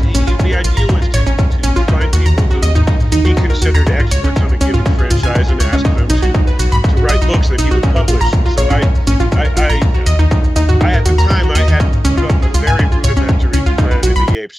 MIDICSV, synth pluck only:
0, 0, Header, 1, 2, 480
1, 0, Start_track
1, 0, Tempo, 495868
1, 1822, Time_signature, 4, 2, 24, 8
1, 13890, End_track
2, 0, Start_track
2, 0, Title_t, "Synth pluck"
2, 0, Program_c, 0, 84
2, 142, Note_on_c, 0, 61, 93
2, 197, Note_off_c, 0, 61, 0
2, 265, Note_on_c, 0, 65, 74
2, 318, Note_off_c, 0, 65, 0
2, 382, Note_on_c, 0, 61, 76
2, 437, Note_off_c, 0, 61, 0
2, 505, Note_on_c, 0, 70, 75
2, 557, Note_off_c, 0, 70, 0
2, 622, Note_on_c, 0, 65, 77
2, 677, Note_off_c, 0, 65, 0
2, 745, Note_on_c, 0, 82, 97
2, 777, Note_off_c, 0, 82, 0
2, 986, Note_on_c, 0, 65, 76
2, 1038, Note_off_c, 0, 65, 0
2, 1102, Note_on_c, 0, 73, 101
2, 1185, Note_off_c, 0, 73, 0
2, 1225, Note_on_c, 0, 61, 76
2, 1278, Note_off_c, 0, 61, 0
2, 1342, Note_on_c, 0, 61, 78
2, 1375, Note_off_c, 0, 61, 0
2, 1582, Note_on_c, 0, 61, 99
2, 1637, Note_off_c, 0, 61, 0
2, 1706, Note_on_c, 0, 65, 75
2, 1758, Note_off_c, 0, 65, 0
2, 1822, Note_on_c, 0, 63, 84
2, 1877, Note_off_c, 0, 63, 0
2, 1946, Note_on_c, 0, 70, 71
2, 1998, Note_off_c, 0, 70, 0
2, 2062, Note_on_c, 0, 66, 73
2, 2117, Note_off_c, 0, 66, 0
2, 2186, Note_on_c, 0, 82, 99
2, 2217, Note_off_c, 0, 82, 0
2, 2426, Note_on_c, 0, 66, 75
2, 2478, Note_off_c, 0, 66, 0
2, 2542, Note_on_c, 0, 75, 96
2, 2625, Note_off_c, 0, 75, 0
2, 2666, Note_on_c, 0, 63, 77
2, 2718, Note_off_c, 0, 63, 0
2, 2782, Note_on_c, 0, 63, 82
2, 2815, Note_off_c, 0, 63, 0
2, 3022, Note_on_c, 0, 63, 101
2, 3077, Note_off_c, 0, 63, 0
2, 3145, Note_on_c, 0, 66, 72
2, 3198, Note_off_c, 0, 66, 0
2, 3262, Note_on_c, 0, 63, 75
2, 3318, Note_off_c, 0, 63, 0
2, 3386, Note_on_c, 0, 70, 73
2, 3438, Note_off_c, 0, 70, 0
2, 3502, Note_on_c, 0, 66, 75
2, 3557, Note_off_c, 0, 66, 0
2, 3626, Note_on_c, 0, 82, 102
2, 3657, Note_off_c, 0, 82, 0
2, 3866, Note_on_c, 0, 65, 71
2, 3918, Note_off_c, 0, 65, 0
2, 3982, Note_on_c, 0, 73, 95
2, 4065, Note_off_c, 0, 73, 0
2, 4106, Note_on_c, 0, 61, 74
2, 4158, Note_off_c, 0, 61, 0
2, 4222, Note_on_c, 0, 61, 76
2, 4255, Note_off_c, 0, 61, 0
2, 4462, Note_on_c, 0, 61, 96
2, 4517, Note_off_c, 0, 61, 0
2, 4586, Note_on_c, 0, 65, 78
2, 4638, Note_off_c, 0, 65, 0
2, 4702, Note_on_c, 0, 61, 84
2, 4758, Note_off_c, 0, 61, 0
2, 4826, Note_on_c, 0, 68, 75
2, 4878, Note_off_c, 0, 68, 0
2, 4943, Note_on_c, 0, 65, 75
2, 4998, Note_off_c, 0, 65, 0
2, 5066, Note_on_c, 0, 80, 100
2, 5097, Note_off_c, 0, 80, 0
2, 5306, Note_on_c, 0, 65, 75
2, 5358, Note_off_c, 0, 65, 0
2, 5423, Note_on_c, 0, 73, 95
2, 5505, Note_off_c, 0, 73, 0
2, 5547, Note_on_c, 0, 61, 80
2, 5598, Note_off_c, 0, 61, 0
2, 5663, Note_on_c, 0, 63, 82
2, 5696, Note_off_c, 0, 63, 0
2, 5903, Note_on_c, 0, 63, 95
2, 5958, Note_off_c, 0, 63, 0
2, 6026, Note_on_c, 0, 66, 74
2, 6078, Note_off_c, 0, 66, 0
2, 6142, Note_on_c, 0, 63, 80
2, 6197, Note_off_c, 0, 63, 0
2, 6266, Note_on_c, 0, 71, 76
2, 6318, Note_off_c, 0, 71, 0
2, 6382, Note_on_c, 0, 66, 76
2, 6437, Note_off_c, 0, 66, 0
2, 6506, Note_on_c, 0, 83, 100
2, 6537, Note_off_c, 0, 83, 0
2, 6746, Note_on_c, 0, 66, 78
2, 6798, Note_off_c, 0, 66, 0
2, 6862, Note_on_c, 0, 75, 100
2, 6945, Note_off_c, 0, 75, 0
2, 6986, Note_on_c, 0, 63, 73
2, 7038, Note_off_c, 0, 63, 0
2, 7102, Note_on_c, 0, 63, 76
2, 7135, Note_off_c, 0, 63, 0
2, 7342, Note_on_c, 0, 63, 101
2, 7397, Note_off_c, 0, 63, 0
2, 7466, Note_on_c, 0, 66, 73
2, 7518, Note_off_c, 0, 66, 0
2, 7582, Note_on_c, 0, 61, 83
2, 7638, Note_off_c, 0, 61, 0
2, 7706, Note_on_c, 0, 70, 74
2, 7758, Note_off_c, 0, 70, 0
2, 7822, Note_on_c, 0, 65, 74
2, 7877, Note_off_c, 0, 65, 0
2, 7946, Note_on_c, 0, 82, 103
2, 7977, Note_off_c, 0, 82, 0
2, 8186, Note_on_c, 0, 65, 77
2, 8238, Note_off_c, 0, 65, 0
2, 8302, Note_on_c, 0, 73, 97
2, 8385, Note_off_c, 0, 73, 0
2, 8426, Note_on_c, 0, 61, 80
2, 8478, Note_off_c, 0, 61, 0
2, 8542, Note_on_c, 0, 61, 83
2, 8575, Note_off_c, 0, 61, 0
2, 8782, Note_on_c, 0, 61, 102
2, 8838, Note_off_c, 0, 61, 0
2, 8906, Note_on_c, 0, 65, 77
2, 8958, Note_off_c, 0, 65, 0
2, 9022, Note_on_c, 0, 61, 79
2, 9077, Note_off_c, 0, 61, 0
2, 9145, Note_on_c, 0, 70, 76
2, 9198, Note_off_c, 0, 70, 0
2, 9262, Note_on_c, 0, 65, 76
2, 9317, Note_off_c, 0, 65, 0
2, 9386, Note_on_c, 0, 82, 104
2, 9417, Note_off_c, 0, 82, 0
2, 9625, Note_on_c, 0, 66, 73
2, 9678, Note_off_c, 0, 66, 0
2, 9742, Note_on_c, 0, 75, 95
2, 9825, Note_off_c, 0, 75, 0
2, 9866, Note_on_c, 0, 63, 76
2, 9918, Note_off_c, 0, 63, 0
2, 9982, Note_on_c, 0, 63, 78
2, 10015, Note_off_c, 0, 63, 0
2, 10222, Note_on_c, 0, 63, 101
2, 10277, Note_off_c, 0, 63, 0
2, 10346, Note_on_c, 0, 66, 75
2, 10398, Note_off_c, 0, 66, 0
2, 10462, Note_on_c, 0, 63, 81
2, 10517, Note_off_c, 0, 63, 0
2, 10585, Note_on_c, 0, 70, 76
2, 10638, Note_off_c, 0, 70, 0
2, 10702, Note_on_c, 0, 66, 75
2, 10757, Note_off_c, 0, 66, 0
2, 10826, Note_on_c, 0, 82, 99
2, 10857, Note_off_c, 0, 82, 0
2, 11065, Note_on_c, 0, 66, 73
2, 11118, Note_off_c, 0, 66, 0
2, 11182, Note_on_c, 0, 75, 99
2, 11265, Note_off_c, 0, 75, 0
2, 11305, Note_on_c, 0, 63, 75
2, 11358, Note_off_c, 0, 63, 0
2, 11422, Note_on_c, 0, 61, 82
2, 11455, Note_off_c, 0, 61, 0
2, 11662, Note_on_c, 0, 61, 98
2, 11717, Note_off_c, 0, 61, 0
2, 11786, Note_on_c, 0, 65, 73
2, 11838, Note_off_c, 0, 65, 0
2, 11902, Note_on_c, 0, 61, 77
2, 11957, Note_off_c, 0, 61, 0
2, 12026, Note_on_c, 0, 68, 77
2, 12078, Note_off_c, 0, 68, 0
2, 12142, Note_on_c, 0, 65, 75
2, 12197, Note_off_c, 0, 65, 0
2, 12266, Note_on_c, 0, 80, 105
2, 12297, Note_off_c, 0, 80, 0
2, 12506, Note_on_c, 0, 65, 77
2, 12558, Note_off_c, 0, 65, 0
2, 12622, Note_on_c, 0, 73, 102
2, 12705, Note_off_c, 0, 73, 0
2, 12746, Note_on_c, 0, 61, 73
2, 12798, Note_off_c, 0, 61, 0
2, 12862, Note_on_c, 0, 61, 79
2, 12895, Note_off_c, 0, 61, 0
2, 13102, Note_on_c, 0, 61, 98
2, 13157, Note_off_c, 0, 61, 0
2, 13226, Note_on_c, 0, 65, 78
2, 13278, Note_off_c, 0, 65, 0
2, 13342, Note_on_c, 0, 63, 82
2, 13397, Note_off_c, 0, 63, 0
2, 13466, Note_on_c, 0, 71, 74
2, 13518, Note_off_c, 0, 71, 0
2, 13582, Note_on_c, 0, 66, 74
2, 13637, Note_off_c, 0, 66, 0
2, 13706, Note_on_c, 0, 83, 101
2, 13737, Note_off_c, 0, 83, 0
2, 13890, End_track
0, 0, End_of_file